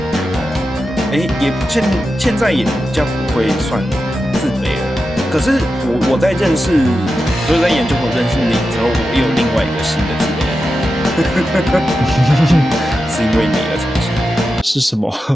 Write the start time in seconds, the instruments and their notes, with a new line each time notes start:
Already playing: picked electric bass D#2, overdriven electric guitar D#3 A#3 D#4, lead electric guitar A#4
0.12 picked electric bass F#2, overdriven electric guitar F#3 C#4 F#4, snare, closed hi-hat
0.33 picked electric bass D#2, overdriven electric guitar D#3 A#3 D#4, lead electric guitar C5, kick, closed hi-hat
0.55 picked electric bass C2, overdriven electric guitar C3 G3 C4, kick, closed hi-hat
0.75 picked electric bass C2, overdriven electric guitar C3 G3, lead electric guitar D#5, closed hi-hat
0.87 picked electric bass C2, overdriven electric guitar C3 G3
0.97 picked electric bass C#2, overdriven electric guitar C#3 G#3, snare, closed hi-hat
1.08 picked electric bass C2, overdriven electric guitar C3 G3
1.19 closed hi-hat
1.29 picked electric bass C2, overdriven electric guitar C3 G3 C4, kick
1.40 lead electric guitar D#5, closed hi-hat
1.60 picked electric bass D#2, overdriven electric guitar D#3 A#3 D#4, kick, closed hi-hat
1.82 snare, closed hi-hat
1.92 picked electric bass C#2, overdriven electric guitar C#3 G#3, kick
2.03 picked electric bass C2, overdriven electric guitar C3 G3, lead electric guitar C5, closed hi-hat
2.24 picked electric bass C2, overdriven electric guitar C3 G3 C4, lead electric guitar C5, kick, closed hi-hat
2.44 picked electric bass C2, overdriven electric guitar C3 G3, lead electric guitar C5, closed hi-hat
2.55 picked electric bass C2, overdriven electric guitar C3 G3
2.65 picked electric bass C#2, overdriven electric guitar C#3 G#3, snare, closed hi-hat
2.77 picked electric bass C2, overdriven electric guitar C3 G3
2.86 closed hi-hat
2.97 picked electric bass C2, overdriven electric guitar C3 G3 C4, kick
3.07 closed hi-hat
3.28 picked electric bass D#2, overdriven electric guitar D#3 A#3 D#4, lead electric guitar A#4, kick, closed hi-hat
3.49 snare, closed hi-hat
3.60 picked electric bass C#2, overdriven electric guitar C#3 G#3, kick
3.70 picked electric bass C2, overdriven electric guitar C3 G3, lead electric guitar C5, closed hi-hat
3.92 picked electric bass C2, overdriven electric guitar C3 G3 C4, kick, closed hi-hat
4.12 picked electric bass C2, overdriven electric guitar C3 G3, lead electric guitar D#5, closed hi-hat
4.23 picked electric bass C2, overdriven electric guitar C3 G3
4.33 picked electric bass C#2, overdriven electric guitar C#3 G#3, lead electric guitar D5, snare, closed hi-hat
4.44 picked electric bass C2, overdriven electric guitar C3 G3
4.55 lead electric guitar C5, closed hi-hat
4.65 picked electric bass C2, overdriven electric guitar C3 G3 C4, kick
4.76 closed hi-hat
4.95 picked electric bass D#2, overdriven electric guitar D#3 A#3 D#4, kick, closed hi-hat
5.17 picked electric bass F#2, overdriven electric guitar F#3 C#4 F#4, snare, closed hi-hat
5.38 picked electric bass D#2, overdriven electric guitar D#3 A#3 D#4, kick, closed hi-hat
5.60 picked electric bass C2, overdriven electric guitar C3 G3 C4, kick, closed hi-hat
5.80 picked electric bass C2, overdriven electric guitar C3 G3, closed hi-hat
5.91 picked electric bass C2, overdriven electric guitar C3 G3
6.01 picked electric bass C#2, overdriven electric guitar C#3 G#3, snare, closed hi-hat
6.12 picked electric bass C2, overdriven electric guitar C3 G3
6.22 closed hi-hat
6.32 picked electric bass C2, overdriven electric guitar C3 G3 C4
6.44 snare
6.63 picked electric bass D#2, overdriven electric guitar D#3 A#3 D#4, kick
6.75 mid tom
6.85 picked electric bass F#2, overdriven electric guitar F#3 C#4 F#4, mid tom
7.07 picked electric bass D#2, overdriven electric guitar D#3 A#3 D#4, snare
7.17 snare
7.27 picked electric bass A#1, overdriven electric guitar A#2 F3 A#3, kick, crash
7.48 picked electric bass A#1, overdriven electric guitar A#2 F3 A#3, lead electric guitar F5, kick
7.69 picked electric bass A#1, overdriven electric guitar A#2 F3 A#3, snare, crash
7.90 picked electric bass A#1, overdriven electric guitar A#2 F3 A#3, kick
8.10 picked electric bass A#1, overdriven electric guitar A#2 F3 A#3, lead electric guitar D5, crash
8.32 picked electric bass A#1, overdriven electric guitar A#2 F3 A#3, kick
8.43 lead electric guitar C5
8.52 picked electric bass A#1, overdriven electric guitar A#2 F3 A#3, snare, crash
8.73 picked electric bass D2, overdriven electric guitar A#2 F3 A#3, lead electric guitar A#4
8.95 picked electric bass D#2, overdriven electric guitar D#3 A#3 D#4, lead electric guitar A#4, kick, crash
9.14 picked electric bass C3, overdriven electric guitar D#3 A#3 D#4, kick
9.35 picked electric bass D#2, overdriven electric guitar D#3 A#3 D#4, snare, crash
9.57 picked electric bass D#2, overdriven electric guitar D#3 A#3 D#4, kick
9.78 picked electric bass D#2, overdriven electric guitar D#3 A#3 D#4, crash
9.99 picked electric bass D#2, overdriven electric guitar D#3 A#3 D#4, kick
10.20 picked electric bass D#2, overdriven electric guitar D#3 A#3 D#4, snare, crash
10.41 picked electric bass D#2, overdriven electric guitar C3 G3 C4, kick, crash
10.61 picked electric bass D#2, overdriven electric guitar C3 G3 C4, crash
10.83 picked electric bass D#2, overdriven electric guitar C3 G3 C4, lead electric guitar A#4, kick
11.04 picked electric bass D#2, overdriven electric guitar C3 G3 C4, lead electric guitar C5, snare, crash
11.25 picked electric bass D#2, overdriven electric guitar C3 G3 C4, kick
11.45 picked electric bass D#2, overdriven electric guitar C3 G3 C4, lead electric guitar D#5, crash
11.67 picked electric bass D#2, overdriven electric guitar C3 G3 C4, lead electric guitar G5, kick
11.86 picked electric bass D#2, overdriven electric guitar C3, snare, crash
11.90 overdriven electric guitar G3 C4
12.09 picked electric bass D#2, overdriven electric guitar D#3 A#3 D#4, kick
12.29 picked electric bass D#2, overdriven electric guitar D#3 A#3 D#4, lead electric guitar F5, crash
12.50 picked electric bass C3, overdriven electric guitar D#3 A#3 D#4, lead electric guitar G5, kick
12.70 picked electric bass D#2, overdriven electric guitar D#3 A#3 D#4, snare, crash
12.92 picked electric bass D#2, overdriven electric guitar D#3 A#3 D#4, lead electric guitar F5, kick
13.12 picked electric bass D#2, overdriven electric guitar D#3 A#3 D#4, lead electric guitar D#5, crash
13.33 picked electric bass D#2, overdriven electric guitar D#3 A#3 D#4, kick
13.53 picked electric bass D#2, overdriven electric guitar D#3 A#3 D#4, snare, crash
13.74 picked electric bass C2, overdriven electric guitar D#3 A#3 D#4
13.95 picked electric bass A#1, overdriven electric guitar A#2 F3 A#3, kick, crash
14.16 picked electric bass A#1, overdriven electric guitar A#2 F3 A#3, lead electric guitar F5, kick
14.37 picked electric bass A#1, overdriven electric guitar A#2 F3 A#3, snare, crash
14.58 overdriven electric guitar A#2 F3, kick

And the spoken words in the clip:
哦，哎，也现现在也比较不会算自卑了啦。可是我我在认识，就是在研究所认识你之后，我有另外一个新的自卑的点，是因为你而产生的。是什么？